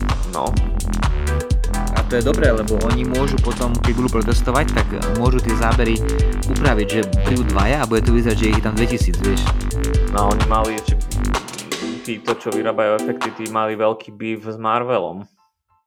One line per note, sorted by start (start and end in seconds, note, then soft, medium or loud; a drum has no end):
0.00 0.21 G1 medium
0.10 kick loud
0.10 snare loud
0.10 clap loud
0.10 open hi-hat medium
0.23 closed hi-hat medium
0.33 open hi-hat loud
0.33 shaker medium
0.47 0.55 E1 loud
0.47 closed hi-hat medium
0.57 0.68 E1 loud
0.57 0.69 B3 medium
0.57 0.69 E4 medium
0.57 0.69 G4 medium
0.57 kick loud
0.57 shaker medium
0.70 0.79 E1 loud
0.80 1.02 E1 medium
0.80 open hi-hat loud
0.80 shaker medium
0.93 closed hi-hat medium
0.93 closed hi-hat soft
1.04 1.38 D2 loud
1.04 kick loud
1.04 snare loud
1.04 clap loud
1.04 shaker medium
1.27 1.45 B3 medium
1.27 1.45 E4 medium
1.27 1.45 G4 loud
1.27 1.43 B4 medium
1.27 open hi-hat loud
1.27 shaker medium
1.40 cross-stick medium
1.40 closed hi-hat medium
1.51 kick loud
1.51 shaker medium
1.64 1.96 E1 medium
1.64 cross-stick medium
1.64 closed hi-hat soft
1.74 1.86 B3 medium
1.74 1.86 E4 medium
1.74 1.86 G4 loud
1.74 open hi-hat loud
1.74 shaker medium
1.87 closed hi-hat medium
1.97 2.19 E1 medium
1.97 kick loud
1.97 snare loud
1.97 clap loud
1.97 shaker medium
2.11 closed hi-hat soft
2.21 2.43 F#1 medium
2.21 2.29 A4 medium
2.21 open hi-hat loud
2.21 shaker medium
2.34 2.41 A4 medium
2.34 closed hi-hat soft
2.34 closed hi-hat medium
2.44 2.66 E1 loud
2.44 3.12 B3 medium
2.44 3.12 E4 medium
2.44 3.12 G4 medium
2.44 kick loud
2.44 shaker medium
2.58 closed hi-hat soft
2.68 2.90 E1 loud
2.68 3.04 A4 medium
2.68 open hi-hat loud
2.68 shaker medium
2.81 closed hi-hat soft
2.81 closed hi-hat medium
2.91 3.13 E1 loud
2.91 kick loud
2.91 snare loud
2.91 clap loud
2.91 shaker medium
3.04 closed hi-hat soft
3.15 3.36 E1 medium
3.15 3.27 B3 medium
3.15 3.27 E4 medium
3.15 3.27 G4 loud
3.15 open hi-hat loud
3.15 shaker medium
3.28 cross-stick medium
3.28 closed hi-hat medium
3.38 3.83 E1 medium
3.38 kick loud
3.38 snare medium
3.38 shaker medium
3.45 snare medium
3.45 shaker medium
3.51 cross-stick medium
3.51 snare medium
3.51 clap soft
3.51 open hi-hat medium
3.51 shaker medium
3.56 snare medium
3.56 shaker medium
3.61 snare medium
3.61 open hi-hat loud
3.61 shaker medium
3.75 closed hi-hat medium
3.85 4.07 E1 loud
3.85 kick loud
3.85 snare loud
3.85 clap loud
3.85 open hi-hat medium
3.98 closed hi-hat soft
4.08 4.30 E1 medium
4.08 open hi-hat loud
4.08 shaker medium
4.22 closed hi-hat medium
4.32 4.43 G1 loud
4.32 4.44 B3 medium
4.32 4.44 E4 medium
4.32 4.44 G4 medium
4.32 kick loud
4.32 shaker medium
4.45 4.54 G1 loud
4.55 4.77 G1 medium
4.55 open hi-hat loud
4.55 shaker medium
4.68 closed hi-hat medium
4.68 closed hi-hat soft
4.79 5.13 E1 loud
4.79 kick loud
4.79 snare loud
4.79 clap loud
4.79 shaker medium
5.02 5.20 B3 medium
5.02 5.20 E4 medium
5.02 5.20 G4 loud
5.02 5.18 B4 medium
5.02 open hi-hat loud
5.02 shaker medium
5.15 cross-stick medium
5.15 closed hi-hat medium
5.26 kick loud
5.26 shaker medium
5.39 5.71 G1 medium
5.39 cross-stick medium
5.39 closed hi-hat soft
5.49 5.61 B3 medium
5.49 5.61 E4 medium
5.49 5.61 G4 medium
5.49 open hi-hat loud
5.49 shaker medium
5.62 closed hi-hat medium
5.72 5.94 G1 loud
5.72 kick loud
5.72 snare loud
5.72 clap loud
5.72 shaker medium
5.86 closed hi-hat soft
5.96 6.18 A1 medium
5.96 6.04 A4 medium
5.96 open hi-hat loud
5.96 shaker medium
6.09 6.16 A4 medium
6.09 closed hi-hat medium
6.09 closed hi-hat soft
6.19 6.41 G1 medium
6.19 6.87 B3 medium
6.19 6.87 E4 medium
6.19 6.87 G4 medium
6.19 kick loud
6.19 shaker medium
6.33 closed hi-hat soft
6.43 6.65 G1 loud
6.43 open hi-hat loud
6.43 shaker medium
6.56 closed hi-hat medium
6.56 closed hi-hat soft
6.66 6.75 B4 medium
6.66 kick loud
6.66 snare loud
6.66 clap loud
6.66 shaker medium
6.79 6.86 B4 medium
6.79 closed hi-hat soft
6.90 7.02 B3 medium
6.90 7.02 E4 medium
6.90 7.02 G4 loud
6.90 6.98 D5 medium
6.90 open hi-hat medium
6.90 shaker medium
7.03 7.09 D5 medium
7.03 cross-stick medium
7.03 closed hi-hat medium
7.13 7.35 G2 loud
7.13 kick loud
7.13 shaker medium
7.26 cross-stick medium
7.26 clap soft
7.26 open hi-hat medium
7.36 7.71 B1 medium
7.36 snare medium
7.36 open hi-hat loud
7.36 shaker medium
7.50 closed hi-hat medium
7.60 kick loud
7.60 snare loud
7.60 clap loud
7.60 open hi-hat medium
7.73 closed hi-hat soft
7.83 open hi-hat loud
7.83 shaker medium
7.97 8.05 G1 loud
7.97 closed hi-hat medium
8.07 8.18 G1 medium
8.07 8.19 B3 medium
8.07 8.19 E4 medium
8.07 8.19 G4 medium
8.07 kick loud
8.07 shaker medium
8.20 8.29 G1 loud
8.30 8.52 G1 medium
8.30 open hi-hat loud
8.30 shaker medium
8.43 closed hi-hat soft
8.43 closed hi-hat medium
8.54 8.88 E1 loud
8.54 kick loud
8.54 snare loud
8.54 clap loud
8.54 shaker medium
8.77 8.95 B3 medium
8.77 8.95 E4 medium
8.77 8.95 G4 loud
8.77 8.93 B4 medium
8.77 open hi-hat medium
8.77 shaker medium
8.90 cross-stick medium
8.90 closed hi-hat medium
9.01 kick loud
9.01 shaker medium
9.14 9.46 G1 loud
9.14 cross-stick medium
9.14 closed hi-hat soft
9.14 closed hi-hat medium
9.24 9.36 B3 medium
9.24 9.36 E4 medium
9.24 9.36 G4 loud
9.24 open hi-hat medium
9.24 shaker medium
9.37 closed hi-hat medium
9.47 9.69 G1 loud
9.47 kick loud
9.47 snare loud
9.47 clap loud
9.47 shaker medium
9.61 closed hi-hat soft
9.61 closed hi-hat medium
9.71 9.93 A1 medium
9.71 9.79 A4 medium
9.71 open hi-hat loud
9.71 shaker medium
9.84 9.91 A4 medium
9.84 closed hi-hat soft
9.84 closed hi-hat medium
9.94 10.16 G1 medium
9.94 10.62 B3 medium
9.94 10.62 E4 medium
9.94 10.62 G4 medium
9.94 kick loud
9.94 shaker medium
10.08 closed hi-hat soft
10.18 10.40 G1 loud
10.18 10.54 A4 medium
10.18 open hi-hat loud
10.18 shaker medium
10.31 closed hi-hat soft
10.31 closed hi-hat medium
10.41 10.52 B1 loud
10.41 kick loud
10.41 snare loud
10.41 clap loud
10.41 shaker medium
10.54 10.63 A1 loud
10.54 closed hi-hat soft
10.65 10.77 B3 medium
10.65 10.77 E4 medium
10.65 10.77 G4 loud
10.65 open hi-hat loud
10.65 shaker medium
10.78 cross-stick medium
10.78 closed hi-hat medium
10.88 kick loud
10.88 shaker medium
11.01 open hi-hat medium
11.12 11.33 G1 medium
11.12 snare medium
11.12 open hi-hat loud
11.12 shaker medium
11.25 closed hi-hat medium
11.35 snare loud
11.35 clap loud
11.35 shaker medium
11.48 snare medium
11.48 closed hi-hat medium
11.48 shaker medium
11.53 snare medium
11.53 shaker medium
11.58 snare loud
11.58 open hi-hat loud
11.58 shaker medium
11.72 snare medium
11.72 closed hi-hat medium
11.82 11.94 B3 medium
11.82 11.94 E4 medium
11.82 11.94 G4 medium
12.05 open hi-hat medium
12.29 clap loud
12.52 12.70 B3 medium
12.52 12.70 E4 medium
12.52 12.70 G4 loud
12.52 open hi-hat medium
12.99 13.11 B3 medium
12.99 13.11 E4 medium
12.99 13.11 G4 medium
12.99 open hi-hat medium
13.23 clap loud
13.46 open hi-hat medium